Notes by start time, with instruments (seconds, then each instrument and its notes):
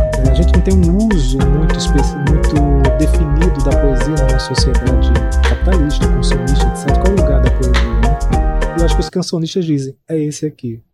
Already playing: sub bass G1, grand piano D#3 A#3 G4 D#5, marimba D#5
0.13 cross-stick, shaker
0.23 sub bass C2, grand piano C3 C4 G4, marimba E5, kick, shaker
0.28 grand piano E5
0.42 shaker
0.54 kick, cross-stick, shaker
0.70 sub bass D#2, shaker
0.83 kick, shaker
1.00 shaker
1.11 sub bass E1, cross-stick, shaker
1.29 shaker
1.39 sub bass F1, grand piano F3 F4 G4 G#4, accordion F3 G#3 C4 G5, clean electric guitar F4 G#4, kick, shaker
1.69 clean electric guitar G#4 C5, cross-stick, shaker
1.86 sub bass G#1, shaker
1.98 clean electric guitar G4 A#4, marimba G#5, shaker
2.25 sub bass A#1, accordion G#3 A#3 C#4, grand piano A#3 F4 G#4, kick, cross-stick, shaker
2.30 grand piano C5
2.36 grand piano C#5
2.44 cross-stick, shaker
2.56 sub bass A#1, clean electric guitar F4 G#4, marimba F5, kick, shaker
2.80 marimba F5
2.85 clean electric guitar G4 A#4, marimba D#5, kick, cross-stick, shaker
3.01 sub bass A#1, shaker
3.14 clean electric guitar F4 G#4, shaker
3.30 sub bass G#1
3.41 clean electric guitar G4 A#4, marimba C#5, cross-stick, shaker
3.59 sub bass F1, shaker
3.69 sub bass D#1, grand piano D#3 D#4 G4, accordion D#3 D#4 A#4 G5, clean electric guitar D#4 G4, marimba D#5, kick, shaker
3.74 grand piano A#4
4.00 clean electric guitar G#4 C5, cross-stick, shaker
4.17 sub bass G1, marimba C5, shaker
4.29 clean electric guitar G4 A#4, shaker
4.58 sub bass A#1, marimba A#4, kick, cross-stick, shaker
4.75 cross-stick, shaker
4.84 sub bass C2, grand piano C3 C4 E4, accordion C3 C4 E4, clean electric guitar E4 G4, marimba C5, kick, shaker
4.89 grand piano G4
5.15 clean electric guitar G#4 C5, kick, cross-stick, shaker
5.32 sub bass C2, shaker
5.44 clean electric guitar G4 A#4, clap, shaker
5.61 sub bass A#1
5.72 clean electric guitar G#4 C5, cross-stick, shaker
5.90 sub bass E1, shaker
6.01 sub bass F1, grand piano F3 F4 G4 G#4, accordion F3 G#3, clean electric guitar F4 G#4, kick, shaker
6.31 clean electric guitar G#4 C5, cross-stick, shaker
6.48 sub bass G#1, shaker
6.60 clean electric guitar G4 A#4, marimba G5, shaker
6.86 sub bass A#1, accordion G#3 A#3 C#4, grand piano A#3 F4 G#4, marimba F5, kick, cross-stick, shaker
6.91 grand piano C5
6.98 grand piano C#5
7.05 cross-stick, shaker
7.17 sub bass A#1, clean electric guitar F4 G#4, marimba D#5, kick, shaker
7.46 clean electric guitar G4 A#4, marimba C#5, kick, cross-stick, shaker
7.63 sub bass A#1, marimba C#5, shaker
7.75 clean electric guitar F4 G#4, clap, shaker
7.92 sub bass G#1
8.03 clean electric guitar G4 A#4, marimba F5, cross-stick, shaker
8.21 sub bass F1, shaker
8.30 sub bass D#1, grand piano D#3 A#3 F#4, accordion D#3 D#4 G4 A#4, clean electric guitar D#4 G4, marimba G5, kick, shaker
8.35 grand piano D#5
8.40 grand piano G4
8.62 clean electric guitar G#4 C5, cross-stick, shaker
8.78 sub bass G1, shaker
8.90 clean electric guitar G4 A#4, shaker